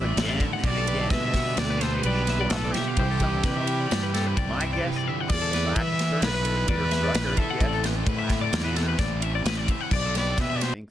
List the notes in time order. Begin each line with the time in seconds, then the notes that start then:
Already playing: A1 E2 E3 G3 A3 C4 D4 E4 E5
0.06 D5
0.16 A1 G2 A2 E3 A3 C4 E4 B4, snare, ride
0.29 D5
0.40 A2 A3 C4 E4 E5, kick, ride
0.53 F#5
0.63 B1 B2 F3 B3 D4 G4 D5, kick, crash
0.77 A4
0.86 D3 B3 D4 G4 B4, ride
1.01 A4
1.10 B2 F3 G3 B3 D4 G4 B4 E5, kick, snare, ride
1.23 E5
1.33 B3 D4 G4, kick, snare, ride
1.47 D5
1.57 D2 B2 F3 B3 D4 G4 D5, snare, ride
1.70 B4
1.81 B2 F3 B3 D4 G4 A4 C5, snare, ride
1.95 B4
2.03 B1 F3 G3 B3 D4 G4 B4 D5, ride
2.27 B3 D4 G4 E5, snare, ride
2.40 F4 D5
2.50 B1 A2 B2 F3 B3 D4 G4 A4 B4, snare, ride
2.64 D5
2.73 B2 D4 G4 E5, snare, ride
2.77 B3
2.88 F5
2.97 C2 C3 E3 G3 C4 E4 G4 C5, kick, ride
3.11 A4
3.20 E3 G3 C4 G4 B4, kick, ride
3.34 A4
3.43 C3 E3 G3 C4 G4 B4, kick, snare, ride
3.57 E5
3.65 G3 C4 E4 G4, ride
3.80 D5
3.89 G2 E3 G3 C4 G4, snare, ride
4.03 B4
4.12 C3 E3 G3 C4 E4 G4 A4, snare, ride
4.27 B4
4.37 C2 E3 G3 C4 G4 D5, kick, ride
4.59 G3 C4 E4 G4 E5, ride
4.73 D5
4.82 C3 E3 G3 C4 G4 B4
4.96 D5
5.06 D3 G3 C4 G4 E5
5.21 F#5
5.28 E2 E3 G3 B3 E4 D5, kick, crash
5.42 A4
5.51 G3 B3 E4 B4, snare, ride
5.66 A4
5.75 E3 G3 B3 E4 B4 E5, kick, ride
5.88 E5
5.98 G3 B3 E4, snare, ride
6.12 D5
6.20 B1 E3 G3 B3 E4 B4, snare, ride
6.34 B4
6.44 E3 G3 B3 E4 A4, ride
6.57 B4
6.67 E2 E3 G3 B3 E4 B4 D5, kick, ride
6.90 G3 B3 E4 E5, snare, ride
7.04 D5
7.14 A#1 E3 G3 B3 E4 B4, snare, ride
7.27 D5
7.37 G3 B3 E4 A4 E5, kick, ride
7.50 F#5
7.60 A1 A2 E3 A3 C4 E4 D5, kick, ride
7.74 A4
7.83 A3 C4 E4 B4, snare, ride
7.96 A4
8.06 A2 E3 A3 C4 E4 B4, kick, ride
8.19 E5
8.30 A3 C4 E4, kick, snare, ride
8.41 D5
8.52 E2 E3 A3 C4 E4, snare, ride
8.64 B4
8.75 A2 E3 A3 C4 E4 A4, snare, ride
8.88 B4
8.97 A1 E3 A3 C4 E4 D5, kick, snare, ride
9.20 A3 C4 E4 E5, ride
9.35 D5
9.43 A1 A2 E3 A3 C4 E4 B4, snare, ride
9.57 D5
9.66 A3 C4 E4 E5, kick, ride
9.81 F#5
9.90 B1 B2 F3 B3 D4 G4 D5, kick, crash
9.95 D5
10.05 A4
10.13 B3 D4 G4 B4, snare, ride
10.17 D5
10.27 A4
10.36 B2 F3 B3 D4 G4 B4, kick, snare, ride
10.40 E5
10.50 E5
10.56 G4 D5
10.61 B3 D4 C5, snare, ride